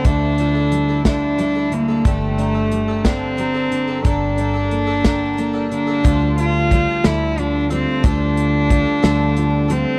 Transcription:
<<
  \new Staff \with { instrumentName = "Cello" } { \time 6/8 \key d \minor \tempo 4. = 60 d'4. d'4 bes8 | a4. c'4. | d'2~ d'8 d'8~ | d'8 f'4 e'8 d'8 c'8 |
d'2~ d'8 c'8 | }
  \new Staff \with { instrumentName = "Twelve-string acoustic guitar" } { \time 6/8 \key d \minor <d f d' e' a'>8 <f d' e' a'>16 <d' e' a'>8 <d' e' a'>16 <d f d' e' a'>8 <f d' e' a'>16 <d' e' a'>8 <d' e' a'>16 | <g, d g d' a'>8 <g bes d' a'>16 <g d' a'>8 <g bes d' a'>16 <g, d g bes d' a'>8 <g bes d' a'>16 <g bes d' a'>8 <g bes d' a'>16 | <g, d g bes d' a'>8 <g bes d' a'>16 <g bes d' a'>8 <g bes d' a'>16 <g, d g bes d' a'>8 <g bes d' a'>16 <g bes d' a'>8 <g bes d' a'>16 | <d f d' f' a'>4 <f d' f' a'>8 <d f d' a'>4 <d' f' a'>8 |
<d f d' f' a'>4 <f d' f' a'>8 <d f d' f' a'>4 <d' f' a'>8 | }
  \new Staff \with { instrumentName = "Steel-string acoustic guitar" } { \clef bass \time 6/8 \key d \minor << { a'8 f'8 g4 g4 | a'8 d'8 g4 g4 | a'8 d'8 bes4 bes4 | g4 g8 g8 f'8 g8 |
g4 a'8 g8 f'8 g8 | } \\ { <d, d>4. d4 d8 | g,4. d4 d8 | g,4. d4 d8 | d,4. d4. |
d,4. d4. | } >> }
  \new Staff \with { instrumentName = "Fingered electric bass" } { \clef bass \time 6/8 \key d \minor d,2. | g,,2. | g,,2. | d,4. d,4. |
d,4. d,4. | }
  \new DrumStaff \with { instrumentName = "Drums" } \drummode { \time 6/8 <hh bd>8 hh8 hh8 <hh bd sn>8 hh8 hh8 | <hh bd>8 hh8 hh8 <hh bd sn>8 hh8 hh8 | <hh bd>8 hh8 hh8 <hh bd sn>8 hh8 hh8 | <hh bd>8 hh8 <hh bd>8 <hh sn>8 hh8 hh8 |
<hh bd>8 hh8 <hh bd>8 <hh sn>8 hh8 hh8 | }
>>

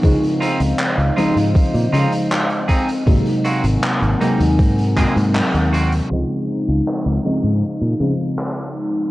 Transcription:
<<
  \new Staff \with { instrumentName = "Ambient pad" } { \time 4/4 \key des \major \tempo 4 = 79 <c'' ees'' f''>1 | <c' bes' ges'' aes''>1 | <c'' ees'' f''>1 | }
  \new Staff \with { instrumentName = "Clean electric guitar" } { \time 4/4 \key des \major r8 <c' ees' f'>16 r8. <c' ees' f'>16 r8. <c' ees' f'>16 r8. <c' ees' aes'>16 r16 | r8 <bes c' ges'>16 r8. <bes c' ees'>16 r8. <bes c' aes'>16 r8. <bes c' ges'>16 r16 | r1 | }
  \new Staff \with { instrumentName = "FM electric piano" } { \clef bass \time 4/4 \key des \major <des f aes c' ees'>4. <des f aes c' ees'>4 <des f aes c' ees'>4. | <c ges aes bes ees'>4. <c ges aes bes ees'>4 <c ges aes bes ees'>4. | <des f aes c' ees'>4. <des f aes c' ees'>4 <des f aes c' ees'>4. | }
  \new Staff \with { instrumentName = "Fingered electric bass" } { \clef bass \time 4/4 \key des \major des,16 r8 des,16 r16 des,16 r16 aes,16 r16 bes,16 des16 r4 r16 | aes,,16 r8 aes,,16 r16 aes,,16 r16 ees,16 aes,8 r16 aes,16 r16 ees,8 r16 | des,16 r8 des,16 r16 des,16 r16 aes,16 r16 bes,16 des16 r4 r16 | }
  \new DrumStaff \with { instrumentName = "Drums" } \drummode { \time 4/4 <hh bd>16 hh16 hh16 hh16 <hc hh>16 hh16 hh16 hh16 <hh bd>16 hh16 hh16 hh16 <hc hh>16 hh16 <hh bd>16 hh16 | <hh bd>16 hh16 hh16 hh16 <hc hh>16 hh16 hh16 hh16 <hh bd>16 hh16 <hc hh bd>16 hh16 <hc hh>16 hh16 hh16 hh16 | r4 hc4 r4 hc4 | }
>>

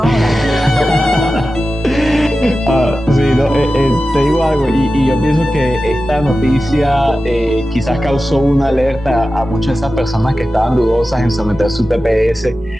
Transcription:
<<
  \new Staff \with { instrumentName = "Violin" } { \time 4/4 \key a \major \tempo 4 = 75 fis''2 e''2 | fis''8 b''4. a''2 | fis''4 e''4 cis''4 a'4 | b'2.~ b'8 r8 | }
  \new Staff \with { instrumentName = "Felt piano" } { \time 4/4 \key a \major a,8 cis'8 a'8 e'8 e8 cis'8 a'8 e'8 | a,8 d'8 b'8 fis'8 a8 d'8 b'8 fis'8 | a,8 cis'8 a'8 e'8 e8 cis'8 a'8 e'8 | a,8 e'8 gis'8 fis'8 a,8 e'8 gis'8 fis'8 | }
  \new Staff \with { instrumentName = "Ambient pad" } { \time 4/4 \key a \major <a e' cis''>1 | <fis d' b'>1 | <e cis' a'>1 | <fis e' gis'>1 | }
  \new Staff \with { instrumentName = "Sub bass" } { \clef bass \time 4/4 \key a \major a,,1~ | a,,1 | a,,1~ | a,,1 | }
>>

